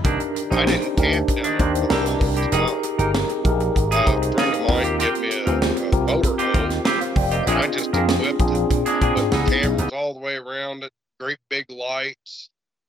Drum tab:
HH |xxxx-xxxxxxx-xox|xxxx-xxxxxxx-xox|xxxx-xxxxxxx-xox|xxxx-xxxxxxx-xxx|
SD |----o-------oo--|----o-------o---|----o------oo---|----o------ooo--|
BD |o-----o-o-o---o-|------o-o-o---o-|------o-o-o---o-|------o-o-o--o--|